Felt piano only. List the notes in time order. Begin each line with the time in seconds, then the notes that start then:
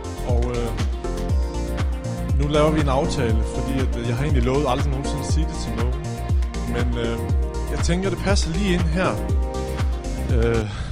Already playing: C4 F4 G4 A4
1.04 C4 F4 G4 A4
1.29 C4 D4 F4 A#4
3.04 C4 D4 F4 A#4
3.29 C4 D4 F4 A#4
5.04 C4 D4 F4 A#4
5.29 D#4 F4 G4 A#4
7.04 D#4 F4 G4 A#4
7.29 D#4 F4 G4 A#4
9.04 D#4 F4 G4 C5
9.29 C4 D#4 G4 A#4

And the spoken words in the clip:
og øh, nu laver vi en aftale, fordi at, øh, jeg har egentlig lovet aldrig nogensinde at sige det til nogen. Men øh, jeg tænker, det passer lige ind her. Øh,